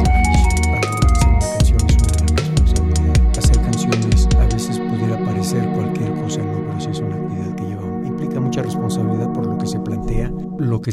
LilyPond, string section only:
\new Staff \with { instrumentName = "String section" } { \clef bass \time 4/4 \key ees \minor \tempo 4 = 155 << { <ges bes ges'>1 | <ges bes ges'>1~ | <ges bes ges'>1~ | <ges bes ges'>1~ |
<ges bes ges'>1 | <ees ges bes ges'>1~ | <ees ges bes ges'>1 | } \\ { ees1 | ees1~ | ees1 | ees1~ |
ees1 | r1 | r1 | } >> }